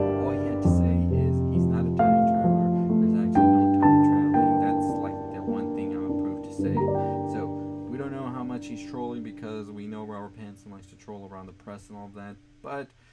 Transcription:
0.00 0.61 G1 medium
0.00 0.61 G2 medium
0.00 0.16 D3 medium
0.00 0.67 G3 soft
0.00 0.61 A#3 soft
0.00 0.38 D5 medium
0.00 0.66 E5 medium
0.00 0.67 F5 medium
0.00 0.67 G5 medium
0.65 3.32 F2 soft
1.11 2.86 C3 soft
1.55 2.42 F3 soft
1.99 2.88 A3 soft
1.99 3.40 F5 medium
2.44 3.33 F3 soft
2.89 3.35 A3 soft
3.35 6.57 G2 soft
3.35 3.86 G5 medium
3.83 6.05 D3 soft
3.83 4.36 A5 medium
4.34 5.46 A#3 soft
4.34 6.05 G5 medium
4.90 6.08 D4 soft
5.47 6.72 A#3 soft
6.09 6.75 D4 soft
6.59 10.76 G2 soft
6.66 10.83 D3 soft
6.73 10.91 A#3 soft
6.73 10.94 A#5 soft
6.80 10.97 G4 soft
6.88 11.05 D5 soft
6.95 11.12 G5 soft

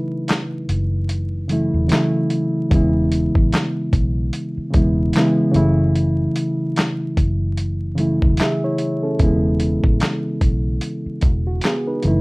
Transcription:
0.00 0.48 C#3 medium
0.00 0.48 E3 medium
0.00 0.49 F#3 medium
0.00 0.49 A3 medium
0.00 2.73 D#4 soft
0.00 0.50 E4 loud
0.00 2.73 B4 medium
0.28 snare loud
0.28 clap medium
0.28 closed hi-hat medium
0.69 1.69 F#1 medium
0.69 closed hi-hat medium
1.09 closed hi-hat medium
1.48 1.85 C#3 medium
1.48 1.85 E3 medium
1.48 1.86 F#3 medium
1.48 1.86 A3 medium
1.48 closed hi-hat medium
1.53 1.87 E4 medium
1.74 1.89 E1 medium
1.88 2.60 C#3 medium
1.88 2.61 E3 medium
1.88 2.62 F#3 medium
1.88 2.62 A3 medium
1.88 closed hi-hat medium
1.92 2.63 E4 medium
1.92 snare loud
1.92 clap loud
2.30 closed hi-hat medium
2.70 3.28 E1 loud
2.70 4.13 C#3 medium
2.70 4.14 E3 medium
2.70 4.14 G#3 medium
2.70 4.15 B3 medium
2.70 kick loud
2.70 closed hi-hat medium
2.75 4.16 E4 medium
3.12 closed hi-hat medium
3.35 3.51 A1 medium
3.35 kick loud
3.52 snare loud
3.52 clap loud
3.52 closed hi-hat medium
3.93 4.29 B1 medium
3.93 kick medium
3.93 closed hi-hat medium
4.33 closed hi-hat medium
4.57 muted fingered electric bass stroke soft
4.71 5.10 E1 medium
4.71 5.08 C#3 medium
4.71 5.08 E3 medium
4.71 5.09 G#3 medium
4.71 5.10 B3 medium
4.71 kick medium
4.71 closed hi-hat medium
4.75 5.10 E4 medium
5.13 5.50 C#3 medium
5.13 5.51 E3 medium
5.13 snare loud
5.13 clap medium
5.13 closed hi-hat medium
5.18 5.57 G#3 medium
5.18 5.57 B3 medium
5.18 5.55 E4 medium
5.52 6.27 F#1 loud
5.52 6.96 C#3 medium
5.52 6.96 E3 medium
5.52 6.97 F#3 medium
5.52 6.97 A3 medium
5.52 closed hi-hat medium
5.56 6.98 E4 loud
5.96 closed hi-hat medium
6.36 closed hi-hat medium
6.76 snare loud
6.76 clap loud
6.76 closed hi-hat medium
7.17 8.18 F#1 medium
7.17 kick medium
7.17 closed hi-hat medium
7.57 closed hi-hat medium
7.95 8.32 C#3 medium
7.95 8.33 E3 medium
7.95 8.34 F#3 medium
7.95 8.34 A3 medium
7.95 closed hi-hat medium
8.00 8.35 E4 medium
8.22 8.37 E1 medium
8.22 kick medium
8.37 8.62 G#4 medium
8.37 8.62 E5 medium
8.37 snare loud
8.37 clap medium
8.37 closed hi-hat medium
8.64 9.02 E4 medium
8.64 9.02 C#5 medium
8.78 closed hi-hat medium
9.03 9.42 C#4 medium
9.03 9.41 A4 medium
9.19 9.77 E1 loud
9.19 10.62 C#3 medium
9.19 10.63 E3 medium
9.19 10.63 G#3 medium
9.19 10.64 B3 medium
9.19 kick loud
9.19 closed hi-hat medium
9.24 10.64 E4 medium
9.60 closed hi-hat medium
9.84 9.99 A1 medium
9.84 kick loud
10.00 snare loud
10.00 clap loud
10.00 closed hi-hat medium
10.41 10.78 B1 medium
10.41 kick medium
10.41 closed hi-hat medium
10.81 closed hi-hat medium
11.06 muted fingered electric bass stroke soft
11.21 11.59 E1 loud
11.21 kick medium
11.21 closed hi-hat medium
11.47 11.63 F#4 medium
11.61 11.86 B3 medium
11.61 11.86 G#4 medium
11.61 snare loud
11.61 clap medium
11.61 closed hi-hat medium
11.87 12.21 D#4 medium
11.87 12.21 B4 medium
12.03 12.21 F#1 loud
12.03 12.21 C#3 medium
12.03 12.21 E3 medium
12.03 12.21 F#3 medium
12.03 12.21 A3 medium
12.03 closed hi-hat medium
12.08 12.21 E4 loud

